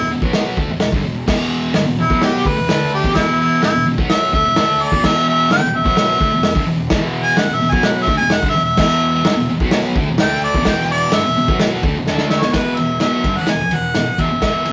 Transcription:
0.00 distorted electric guitar B2
0.11 distorted electric guitar E2 B2
0.22 distorted electric guitar B2 F#3 B3, kick
0.33 snare, open hi-hat
0.57 distorted electric guitar D3 A3, kick
0.70 distorted electric guitar E2 B2
0.80 snare, open hi-hat
0.92 distorted electric guitar G2 D3, kick
1.04 distorted electric guitar E2 B2
1.26 distorted electric guitar E2 B2 E3, kick, snare, crash
1.74 distorted electric guitar G2 D3, snare, open hi-hat
1.86 distorted electric guitar E2 B2
1.98 distorted electric guitar E2 B2, harmonica E4
2.09 distorted electric guitar B2 F#3 B3, kick
2.21 harmonica G4, snare, open hi-hat
2.45 distorted electric guitar D3 A3, harmonica B4, kick
2.57 distorted electric guitar E2 B2
2.68 distorted electric guitar D3 A3 D4, snare, open hi-hat
2.94 harmonica G4
3.03 distorted electric guitar E2 B2, kick
3.14 distorted electric guitar E2 B2 E3, harmonica E4, kick, snare, open hi-hat
3.41 harmonica E4
3.62 distorted electric guitar G2 D3, harmonica E4, snare, open hi-hat
3.74 distorted electric guitar E2 B2
3.86 distorted electric guitar E2 B2
3.98 distorted electric guitar B2 F#3 B3, kick
4.10 harmonica E5, snare, open hi-hat
4.33 distorted electric guitar D3 A3, harmonica E5, kick
4.46 distorted electric guitar E2 B2
4.56 distorted electric guitar D3 A3 D4, snare, open hi-hat
4.82 harmonica D5
4.92 distorted electric guitar E2 B2, kick
5.04 distorted electric guitar E2 B2 E3, harmonica E5, kick, snare, crash
5.29 harmonica E5
5.51 distorted electric guitar G2 D3, harmonica G5, snare, open hi-hat
5.61 distorted electric guitar E2 B2
5.74 distorted electric guitar E2 B2, harmonica E5
5.84 distorted electric guitar B2 F#3 B3, kick
5.97 snare, open hi-hat
6.19 distorted electric guitar D3 A3, kick
6.32 distorted electric guitar E2 B2
6.43 snare, open hi-hat
6.55 distorted electric guitar G2 D3, kick
6.67 distorted electric guitar E2 B2
6.90 distorted electric guitar E2 B2 E3, kick, snare, open hi-hat
7.23 harmonica G#5
7.37 distorted electric guitar G2 D3, harmonica F#5, snare, open hi-hat
7.48 distorted electric guitar E2 B2
7.54 harmonica E5
7.61 distorted electric guitar E2 B2
7.71 distorted electric guitar B2 F#3 B3, harmonica G#5, kick
7.83 harmonica F#5, snare, open hi-hat
8.02 harmonica E5
8.07 distorted electric guitar D3 A3, kick
8.17 distorted electric guitar E2 B2, harmonica G#5
8.30 harmonica F#5, snare, open hi-hat
8.43 distorted electric guitar G2 D3, kick
8.49 harmonica E5
8.55 distorted electric guitar E2 B2
8.64 harmonica E5
8.77 distorted electric guitar E2 B2 E3, kick, snare, crash
9.25 distorted electric guitar G2 D3, snare, open hi-hat
9.37 distorted electric guitar E2 B2
9.50 distorted electric guitar E2 B2
9.60 distorted electric guitar B2 F#3 B3, kick
9.71 snare, open hi-hat
9.96 distorted electric guitar D3 A3, kick
10.09 distorted electric guitar E2 B2
10.18 distorted electric guitar D3 A3 D4, harmonica G5, snare, open hi-hat
10.44 harmonica D5
10.54 distorted electric guitar E2 B2, kick
10.65 distorted electric guitar E2 B2 E3, harmonica G5, kick, snare, open hi-hat
10.91 harmonica D5
11.12 distorted electric guitar G2 D3, harmonica E5, snare, open hi-hat
11.26 distorted electric guitar E2 B2
11.37 distorted electric guitar E2 B2
11.48 distorted electric guitar B2 F#3 B3, kick
11.60 snare, open hi-hat
11.83 distorted electric guitar D3 A3, kick
11.97 distorted electric guitar E2 B2
12.07 distorted electric guitar D3 A3 D4, snare
12.18 snare
12.30 harmonica E5, snare
12.41 distorted electric guitar E2 B2, harmonica C#5, snare
12.52 distorted electric guitar E2 B2, harmonica B4, kick, snare, ride
12.57 distorted electric guitar E3
12.77 distorted electric guitar E2 B2, harmonica E5, ride
13.00 distorted electric guitar B2 F#3 B3, harmonica E5, snare, ride
13.24 distorted electric guitar G2 D3, kick, ride
13.38 distorted electric guitar A2 E3, harmonica F#5
13.47 distorted electric guitar E2 B2, harmonica G#5, snare, ride
13.60 muted distorted electric guitar stroke
13.71 distorted electric guitar E2 B2, harmonica F#5, ride
13.95 distorted electric guitar E2 B2, snare, ride
14.08 muted distorted electric guitar stroke
14.18 distorted electric guitar E2 B2, harmonica E5, kick, ride
14.31 distorted electric guitar E2 B2
14.42 distorted electric guitar E2 B2 E3, kick, snare, ride
14.46 harmonica E5
14.65 distorted electric guitar E2 B2, ride

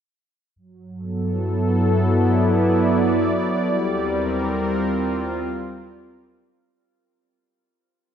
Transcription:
0.56 analog synth bass G2, analog synth pad F#3
0.91 analog synth pad A4
1.01 analog synth pad B3
1.18 analog synth pad E4
1.98 analog synth pad D5
3.65 analog synth bass D#2, analog synth pad G3
3.84 analog synth pad C4
3.90 analog synth pad A#4
4.58 analog synth pad F4

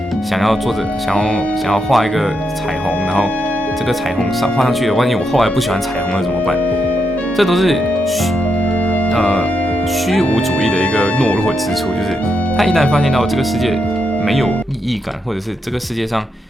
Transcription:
Already playing: grand piano F2 C#4 F4 A#4, violin F5
0.12 grand piano G#2, cello C#4, violin F#5
0.38 grand piano D#5
0.63 grand piano G#4
0.88 grand piano D#5
1.14 cello D#4, grand piano D#4
1.40 grand piano D#5
1.65 cello D#4, grand piano G#4
1.91 grand piano D#5
2.15 grand piano D#3, cello C#4, violin G#5
2.40 grand piano D#5
2.64 grand piano G#4
2.90 grand piano D#5
3.17 grand piano D#4
3.43 grand piano D#5
3.67 grand piano G#4
3.93 grand piano D#5
4.17 grand piano A#2, violin F5
4.43 grand piano C#5
4.67 grand piano G#4, violin D#5
4.93 grand piano C#5
5.18 grand piano C#4, violin C#5
5.45 grand piano C#5
5.70 grand piano G#4, violin F5
5.95 grand piano C#5
6.17 grand piano F3, cello C4, violin D#5
6.46 grand piano A#4
6.72 grand piano G#4
6.97 grand piano C#5
7.18 cello A#3, violin C#5
7.22 grand piano C#4
7.45 grand piano C#5
7.69 grand piano G#4, violin D#5
7.95 grand piano C#5
8.18 grand piano F2, cello A3, violin F5
8.44 grand piano D#5
8.68 grand piano A4
8.93 grand piano D#5
9.17 cello C4, grand piano D#4
9.42 grand piano D#5
9.67 grand piano A4
9.93 grand piano D#5
10.15 grand piano C3, cello C4, violin A5
10.41 grand piano D#5
10.66 cello C#4, grand piano A4
10.94 grand piano D#5
11.19 cello C4, grand piano D#4
11.46 grand piano D#5
11.69 cello A#3, grand piano A4, violin F5
11.97 grand piano D#5
12.22 grand piano F2, cello A3, violin F#5
12.50 grand piano C5
12.76 grand piano A4
13.03 grand piano D#5
13.31 grand piano D#4, violin F5
13.59 grand piano D#5
13.85 grand piano A4
14.12 grand piano D#5
14.40 grand piano C3

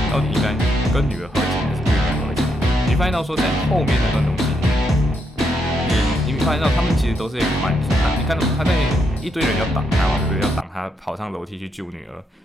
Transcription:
0.09 fingered electric bass D1, distorted electric guitar D2, tambourine
0.34 fingered electric bass D1, distorted electric guitar D2, snare, open hi-hat, tambourine
0.59 fingered electric bass B1, distorted electric guitar B2, kick, tambourine
0.85 fingered electric bass D1, distorted electric guitar D2, kick, open hi-hat
1.11 tambourine
1.35 fingered electric bass F#1, distorted electric guitar F#2, snare, open hi-hat, tambourine
1.49 snare
1.61 fingered electric bass D1, distorted electric guitar D2
1.86 fingered electric bass D1, distorted electric guitar D2, kick, open hi-hat, tambourine
2.12 fingered electric bass D1, distorted electric guitar D2, tambourine
2.37 fingered electric bass D1, distorted electric guitar D2, snare, open hi-hat, tambourine
2.62 fingered electric bass B1, distorted electric guitar B2, kick, tambourine
2.87 fingered electric bass D1, distorted electric guitar D2, kick, open hi-hat
3.12 tambourine
3.37 fingered electric bass F#1, distorted electric guitar F#2, snare, open hi-hat, tambourine
3.52 snare
3.62 fingered electric bass D1, distorted electric guitar D2
3.88 fingered electric bass D1, distorted electric guitar D2, kick, open hi-hat, tambourine
4.13 fingered electric bass D1, distorted electric guitar D2, tambourine
4.37 fingered electric bass D1, distorted electric guitar D2, snare, open hi-hat, tambourine
4.63 fingered electric bass B1, distorted electric guitar B2, kick, tambourine
4.89 fingered electric bass D1, distorted electric guitar D2, kick, open hi-hat
5.14 tambourine
5.38 fingered electric bass E1, distorted electric guitar E2, snare, open hi-hat, tambourine
5.53 snare
5.65 snare, tambourine
5.89 fingered electric bass D1, distorted electric guitar D2, kick, open hi-hat, crash, tambourine
6.13 fingered electric bass D1, distorted electric guitar D2, tambourine
6.39 fingered electric bass D1, distorted electric guitar D2, snare, open hi-hat, tambourine
6.64 fingered electric bass B1, distorted electric guitar B2, kick, tambourine
6.90 fingered electric bass D1, distorted electric guitar D2, kick, open hi-hat
7.15 tambourine
7.39 fingered electric bass F#1, distorted electric guitar F#2, snare, open hi-hat, tambourine
7.54 snare
7.65 fingered electric bass D1, distorted electric guitar D2
7.90 fingered electric bass D1, distorted electric guitar D2, kick, open hi-hat, tambourine
8.15 fingered electric bass D1, distorted electric guitar D2, tambourine
8.40 fingered electric bass D1, distorted electric guitar D2, snare, open hi-hat, tambourine
8.66 fingered electric bass B1, distorted electric guitar B2, kick, tambourine
8.91 fingered electric bass D1, distorted electric guitar D2, kick, open hi-hat
9.16 tambourine
9.41 fingered electric bass F#1, distorted electric guitar F#2, snare, open hi-hat, tambourine
9.66 fingered electric bass D1, distorted electric guitar D2, snare
9.92 fingered electric bass D1, distorted electric guitar D2, kick, open hi-hat, tambourine
10.17 fingered electric bass D1, distorted electric guitar D2, tambourine
10.42 fingered electric bass D1, distorted electric guitar D2, snare, open hi-hat, tambourine

